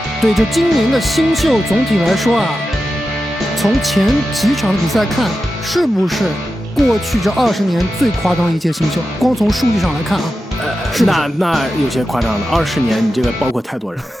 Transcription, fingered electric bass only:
\new Staff \with { instrumentName = "Fingered electric bass" } { \clef bass \time 4/4 \key d \dorian \tempo 4 = 89 d,8 d,8 d,8 d,8 d,8 d,8 d,8 d8 | d,8 d,8 d,8 d,8 d,8 d,8 d,8 d,8 | a,,8 r8 d,8 a,,8 e,8 d,8 r8 a,,8 | a,,8 r8 d,8 a,,8 e,8 d,8 r8 a,,8 |
a,,8 r8 d,8 a,,8 e,8 d,8 r8 a,,8 | }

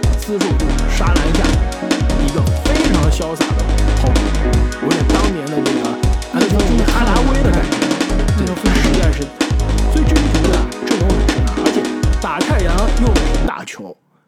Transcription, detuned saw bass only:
\new Staff \with { instrumentName = "Detuned saw bass" } { \clef bass \time 4/4 \key gis \minor \tempo 4 = 160 dis,,16 r4 r16 dis,,8 dis,,8. dis,,4~ dis,,16 | dis,,16 r4 r16 dis,,8 r4 fis,,16 r16 dis,,16 dis,16 | gis,,16 r4 r16 gis,,8 gis,,8. gis,,4~ gis,,16 | gis,,16 r4 r16 gis,,8 r2 |
dis,,16 r4 r16 dis,,8 dis,,8. dis,,4~ dis,,16 | dis,,16 r4 r16 dis,,8 r4 fis,,8 dis,,8 | gis,,16 r4 r16 gis,,8 gis,,8. gis,,4~ gis,,16 | gis,,16 r4 r16 gis,,8 r2 |
dis,,16 r4 r16 dis,,8 dis,,8. dis,,4~ dis,,16 | }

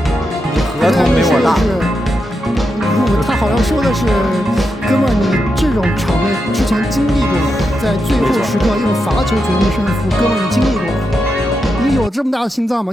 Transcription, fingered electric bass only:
\new Staff \with { instrumentName = "Fingered electric bass" } { \clef bass \time 4/4 \key bes \minor \tempo 4 = 119 ees,8 r16 ees16 r8 aes,8 ees,8 f,8 ees,8 bes,,8~ | bes,,8 r16 bes,16 r8 aes,8 bes,,8 des,8 des,8 a,,8 | bes,,8 r16 bes,16 r8 aes,8 f,16 r16 bes,,16 des,16 r16 g,,16 aes,,16 a,,16 | bes,,8 r16 bes,16 r8 bes,,8 des,8 des,8 des,8 a,,8 |
bes,,8 r16 bes,16 r8 aes,8 des,8 ees,8 des,8 g,,8 | aes,,8 r16 aes,16 r8 aes,,8 bes,,8 bes,,8 bes,,8 g,,8 | }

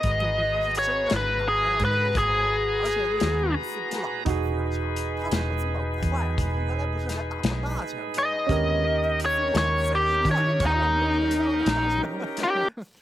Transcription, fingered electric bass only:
\new Staff \with { instrumentName = "Fingered electric bass" } { \clef bass \time 12/8 \key gis \minor \tempo 4. = 57 gis,,4. gis,,4 gis,8 gis,,4. dis,8 r4 | e,,4. e,,4 e,8 e,,4. b,,8 r4 | dis,4. dis,4 dis8 dis,4. ais,,8 r4 | }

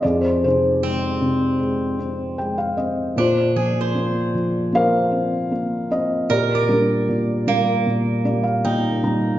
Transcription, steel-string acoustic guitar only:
\new Staff \with { instrumentName = "Steel-string acoustic guitar" } { \time 4/4 \key ees \major \tempo 4 = 77 f'8 r8 c'2. | d'8 aes'16 c''2.~ c''16 | bes'16 d''4~ d''16 bes4. ees'4 | }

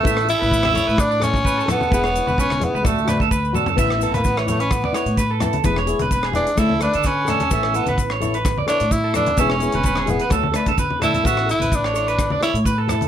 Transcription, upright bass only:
\new Staff \with { instrumentName = "Upright bass" } { \clef bass \time 4/4 \key a \major \tempo 4 = 128 a,,8. a,,4 a,2 r16 | e,,8. e,,4 cis,16 d,2 | a,,8. a,,2 a,4~ a,16 | e,,8. e,,4~ e,,16 d,8. d4~ d16 |
a,,8. a,,2 a,4~ a,16 | e,,8. e,,4~ e,,16 d,8. d4~ d16 | a,,8. a,,2 a,4~ a,16 | }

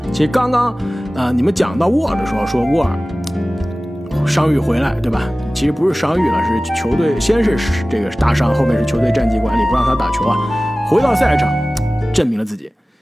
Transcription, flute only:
\new Staff \with { instrumentName = "Flute" } { \time 4/4 \key d \minor \tempo 4 = 118 r1 | g''4 eis''8 r2 r8 | r1 | bes''4 g''8 r2 r8 |
r8 c''8 d''8 e''8 f''8 bes''8 d'''8 b''8 | c'''8 a''8 gis''8 fis''4. r4 | }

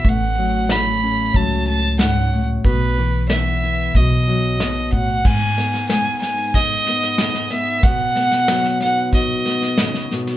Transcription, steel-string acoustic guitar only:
\new Staff \with { instrumentName = "Steel-string acoustic guitar" } { \clef bass \time 4/4 \key gis \phrygian \tempo 4 = 92 << { r4 a8 cis'2~ cis'8 | r4 b8 e'8 r2 | r8 b4 dis'8 gis'8 b8 gis'8 b8 | r8 b4 dis'8 fis'8 b4. | } \\ { a,8 fis4. fis4 gis,8 a,8 | b,8 e4. b,8 fis8 b,8 a,8 | gis,4 gis2. | b,4 fis2 cis8 b,8 | } >> }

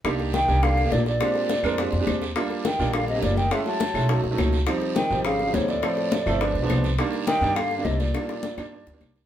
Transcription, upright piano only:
\new Staff \with { instrumentName = "Upright piano" } { \time 4/4 \key c \minor \tempo 4 = 208 <bes d' ees' g'>4 r8 <bes d' ees' g'>16 r16 <bes d' ees' g'>8 r16 <bes d' ees' g'>8. r8 | <aes c' d' g'>4 r8 <aes c' d' bes'>16 r16 <aes c' d' g'>8 r16 <aes c' d' g'>8. r8 | <g bes d' f'>4 r8 <g bes d' f'>16 r16 <g bes d' f'>8 r16 <g bes d' g'>8. r8 | <aes a cis' e'>4 r8 <aes a cis' e'>16 r16 <fis a cis' dis'>8 r16 <fis a cis' dis'>8. r8 |
<f g c' ees'>4 r8 <f g c' ees'>16 r16 <f g c' ees'>8 r16 <f g c' ees'>8. r8 | <f a c' e'>4 r8 <f a c' e'>16 r16 <f aes b d'>8 r16 <f aes b d'>8. r8 | <ees g bes d'>4 r8 <ees g bes d'>16 r16 <ees g bes d'>8 r16 <ees g bes d'>8. r8 | <ees g bes d'>4 r8 <ees g bes d'>16 r16 <ees g bes d'>8 r16 <ees g bes d'>8. r8 | }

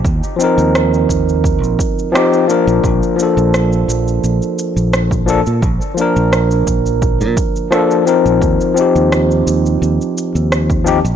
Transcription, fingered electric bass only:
\new Staff \with { instrumentName = "Fingered electric bass" } { \clef bass \time 4/4 \key ees \lydian \tempo 4 = 86 ees,16 r8 ees,8. ees,8. bes,,16 r4 r16 bes,,16 | bes,,16 r8 bes,,8. bes,,8 bes,,16 r8 bes,,4 bes,16 | bes,,16 r8 bes,,8. bes,,8. bes,16 r4 r16 bes,,16 | ees,16 r8 ees,8. ees,8 ees,16 r8 ees,4 bes,,16 | }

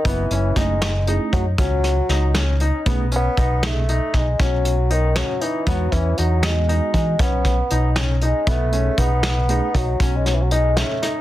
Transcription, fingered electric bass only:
\new Staff \with { instrumentName = "Fingered electric bass" } { \clef bass \time 11/8 \key b \mixolydian \tempo 4 = 118 fis,,8 fis,,8 fis,,4. fis,8 cis,4 cis,4. | b,,4 b,,4. b,,8 b,,2 r8 | e,8 e,8 e,4. e8 b,,4 b,,4. | b,,4 b,,4. b,,8 b,,2 r8 | }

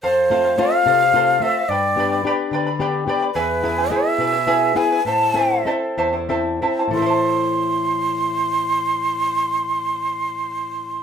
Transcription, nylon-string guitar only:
\new Staff \with { instrumentName = "Nylon-string guitar" } { \time 6/8 \key a \minor \tempo 4. = 68 f,8 <a c' f'>8 <a c' f'>8 c8 <a c' f'>8 <a c' f'>8 | g,8 <b d' g'>8 <b d' g'>8 d8 <b d' g'>8 <b d' g'>8 | e,8 <b e' gis'>8 <b e' gis'>8 b,8 <b e' gis'>8 <b e' gis'>8 | a,8 <c' e' a'>8 <c' e' a'>8 e,8 <c' e' a'>8 <c' e' a'>8 |
<a, e e' a' c'' a''>2.~ | <a, e e' a' c'' a''>2. | }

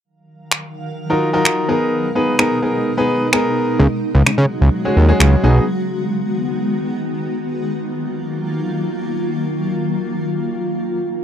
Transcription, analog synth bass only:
\new Staff \with { instrumentName = "Analog synth bass" } { \clef bass \time 4/4 \key ees \minor \tempo 4 = 128 r1 | r1 | des,16 r8 des,16 des16 des16 r16 des,16 r8 ees,8 des,8 b,,8 | r1 |
r1 | r1 | }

